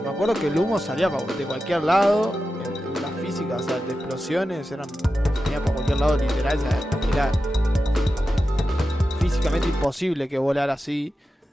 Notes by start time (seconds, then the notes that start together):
Already playing: A2 G3 D4 B4 G5
0.05 C#5
0.25 A4, claves
0.36 snare, closed hi-hat
0.46 A4
0.57 C#5, closed hi-hat
0.77 A4, closed hi-hat
0.98 A4, closed hi-hat
1.09 C#5
1.19 closed hi-hat
1.29 A4, snare
1.50 A4, claves
1.61 C#5, closed hi-hat, claves
1.71 G2 F3 C4 A4
1.82 G4
1.92 claves
2.02 G4, snare, closed hi-hat
2.13 B4
2.23 closed hi-hat
2.34 G4, claves
2.54 G4
2.65 B4, closed hi-hat
2.75 claves
2.86 G4
2.96 snare, closed hi-hat
3.07 G4, claves
3.17 B4
3.38 G4
3.59 G4, claves
3.69 B4, snare, closed hi-hat
3.90 G4, closed hi-hat
4.00 claves
4.11 G4, closed hi-hat
4.84 closed hi-hat
4.89 closed hi-hat
4.94 closed hi-hat
4.99 closed hi-hat
5.04 A1 A3 D4 G4 A4 B4 A5, kick, closed hi-hat
5.15 C#5, closed hi-hat
5.25 closed hi-hat, low conga
5.36 E1 A4, snare, closed hi-hat, claves
5.46 snare, closed hi-hat, low conga, claves
5.57 A4, closed hi-hat
5.67 C#5, kick, closed hi-hat
5.77 closed hi-hat, claves
5.80 claves
5.83 claves
5.85 A4, closed hi-hat, claves
5.88 A1, kick, claves
5.90 claves
5.93 claves
5.96 closed hi-hat, claves
5.98 claves
6.09 A4, closed hi-hat
6.19 C#5, closed hi-hat
6.29 snare, closed hi-hat, claves
6.40 A4, closed hi-hat
6.50 closed hi-hat, claves
6.61 A4, snare, closed hi-hat
6.64 snare
6.68 snare
6.71 C#5, kick, snare, closed hi-hat
6.75 snare
6.78 snare, closed hi-hat, claves
6.92 A4, closed hi-hat, low conga
7.02 E1, snare, claves
7.13 A4, snare, closed hi-hat, low conga
7.23 C#5, closed hi-hat
7.34 kick, closed hi-hat, claves
7.44 A4, closed hi-hat
7.54 A1, closed hi-hat, claves
7.65 A4, closed hi-hat
7.75 C#5, kick, closed hi-hat
7.86 A1, closed hi-hat, claves
7.96 G1 A4, snare, closed hi-hat
8.07 kick, closed hi-hat, claves
8.17 E1 A4, closed hi-hat
8.27 E1 C#5, snare, closed hi-hat
8.38 G1 G3 C4 F4 A4, kick, closed hi-hat, claves
8.48 G4, closed hi-hat
8.59 closed hi-hat, low conga, claves
8.69 D2 G4, snare
8.79 B4, snare, closed hi-hat, low conga
8.90 closed hi-hat, claves
9.00 G4, kick, closed hi-hat
9.11 closed hi-hat, claves
9.21 G1 G4, kick, closed hi-hat
9.32 B4, closed hi-hat
9.42 closed hi-hat, claves
9.45 closed hi-hat
9.47 closed hi-hat
9.50 closed hi-hat
9.52 G4, closed hi-hat
9.55 closed hi-hat
9.58 closed hi-hat
9.60 snare, closed hi-hat
9.63 closed hi-hat, claves
9.73 G4, closed hi-hat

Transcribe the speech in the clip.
Me acuerdo que el humo salía de cualquier lado, el- las físicas o sea, de explosiones eran salían para cualquier lado literal, o sea, era físicamente imposible que volara así